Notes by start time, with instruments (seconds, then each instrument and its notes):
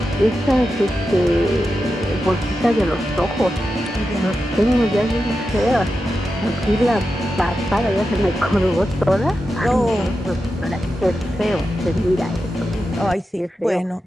Already playing: distorted electric guitar G2 D3 G3
0.03 lead electric guitar C#5, kick
0.13 picked electric bass G1, distorted electric guitar G2 D3 G3, lead electric guitar D5, kick, ride
0.32 picked electric bass G1, snare
0.50 picked electric bass D2, distorted electric guitar G2 D3 G3, lead electric guitar F#5, kick, ride
0.69 distorted electric guitar G2 D3 G3, snare
0.88 picked electric bass G1, distorted electric guitar G2 D3 G3, lead electric guitar E5, kick, ride
1.07 picked electric bass G1, lead electric guitar D5, snare
1.26 picked electric bass G1, distorted electric guitar G2 D3 G3, kick, ride
1.45 picked electric bass G1, distorted electric guitar G2 D3 G3, lead electric guitar D5, snare
1.56 kick
1.64 picked electric bass G1, distorted electric guitar G2 D3 G3, kick, ride
1.69 lead electric guitar D5
1.84 picked electric bass D2, snare
2.03 picked electric bass G1, distorted electric guitar G2 D3 G3, kick, snare
2.22 picked electric bass G1, distorted electric guitar G2 D3 G3, snare
2.42 picked electric bass D2, distorted electric guitar D3 A3 D4, kick, crash
2.61 picked electric bass D2, snare
2.80 picked electric bass D2, distorted electric guitar D3 A3 D4, kick, ride
2.99 picked electric bass D2, distorted electric guitar D3 A3 D4, lead electric guitar D5, snare
3.09 kick
3.18 picked electric bass D2, distorted electric guitar D3 A3 D4, lead electric guitar F#5, kick, ride
3.37 picked electric bass D2, snare
3.56 picked electric bass A2, distorted electric guitar D3 A3 D4, kick, ride
3.60 lead electric guitar A5
3.76 distorted electric guitar D3 A3 D4, snare
3.95 picked electric bass D2, distorted electric guitar D3 A3 D4, kick, ride
4.14 picked electric bass D2, snare
4.33 picked electric bass D2, distorted electric guitar D3 A3 D4, kick, ride
4.52 picked electric bass D2, distorted electric guitar D3 A3 D4, snare
4.56 lead electric guitar D5
4.62 kick
4.70 picked electric bass D2, distorted electric guitar D3 A3 D4, kick, ride
4.75 lead electric guitar F#5
4.91 picked electric bass A1, snare
5.09 picked electric bass D2, distorted electric guitar D3 A3 D4, lead electric guitar A5, kick, ride
5.29 picked electric bass D2, distorted electric guitar D3 A3 D4, snare
5.48 picked electric bass F#1, distorted electric guitar F#2 C#3 F#3, kick, crash
5.68 picked electric bass F#1, snare
5.87 picked electric bass F#1, distorted electric guitar F#2 C#3 F#3, kick, ride
6.06 picked electric bass F#1, distorted electric guitar F#2 C#3 F#3, lead electric guitar C#5, snare
6.16 kick
6.25 picked electric bass F#1, distorted electric guitar F#2 C#3 F#3, lead electric guitar E5, kick, ride
6.43 picked electric bass F#1, snare
6.62 picked electric bass C#2, distorted electric guitar F#2 C#3 F#3, lead electric guitar F#5, kick, ride
6.82 distorted electric guitar F#2 C#3 F#3, lead electric guitar A5, snare
7.01 picked electric bass F#1, distorted electric guitar F#2 C#3 F#3, kick, ride
7.20 picked electric bass F#1, snare
7.38 picked electric bass F#1, distorted electric guitar F#2 C#3 F#3, kick, ride
7.58 picked electric bass F#1, distorted electric guitar F#2 C#3 F#3, snare
7.68 kick
7.77 picked electric bass F#1, distorted electric guitar F#2 C#3 F#3, kick, ride
7.96 picked electric bass C#2, snare
8.15 picked electric bass F#1, distorted electric guitar F#2 C#3 F#3, kick, snare
8.34 picked electric bass F#1, distorted electric guitar F#2 C#3 F#3, snare
8.53 picked electric bass F#1, distorted electric guitar F#2 C#3 F#3, kick, open hi-hat
8.72 picked electric bass E1, distorted electric guitar F#2 C#3, snare
8.82 kick
8.90 picked electric bass F#1, distorted electric guitar F#2 C#3, kick, open hi-hat
9.10 picked electric bass F#1, distorted electric guitar F#2 C#3, snare
9.29 picked electric bass F#1, distorted electric guitar F#2 C#3, kick, open hi-hat
9.48 picked electric bass F#1, distorted electric guitar F#2 C#3, snare
9.67 picked electric bass D#2, distorted electric guitar F#2 C#3, kick, open hi-hat
9.86 picked electric bass E1, distorted electric guitar E2 B2 E3, snare
10.05 picked electric bass E1, distorted electric guitar E2 B2, kick, open hi-hat
10.25 picked electric bass E1, distorted electric guitar E2 B2, snare
10.35 kick
10.44 picked electric bass E1, distorted electric guitar E2 B2, kick, open hi-hat
10.63 picked electric bass E1, distorted electric guitar E2 B2, snare
10.83 picked electric bass B1, distorted electric guitar E2 B2, kick, open hi-hat
11.02 picked electric bass E1, distorted electric guitar E2 B2, snare
11.21 picked electric bass B1, distorted electric guitar E2 B2, kick, open hi-hat
11.41 picked electric bass A1, distorted electric guitar A2 E3 A3, snare
11.59 picked electric bass A1, distorted electric guitar A2 E3, kick, open hi-hat
11.78 picked electric bass F#1, distorted electric guitar A2 E3, snare
11.88 kick
11.97 picked electric bass A1, distorted electric guitar A2 E3, kick, open hi-hat
12.17 picked electric bass A1, distorted electric guitar A2 E3, snare
12.36 picked electric bass A1, distorted electric guitar A2 E3, kick, open hi-hat
12.55 picked electric bass A1, distorted electric guitar A2 E3, snare
12.73 picked electric bass E1, distorted electric guitar A2 E3, kick, open hi-hat
12.93 picked electric bass A1, distorted electric guitar A2 E3, snare
13.11 picked electric bass A1, kick, open hi-hat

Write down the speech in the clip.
estas, este, bolsitas de los ojos. Los tengo ya bien feas. Aquí la papada ya se me colgó toda. Ay, no, doctora, qué feo se mira eso. Ay, sí, bueno.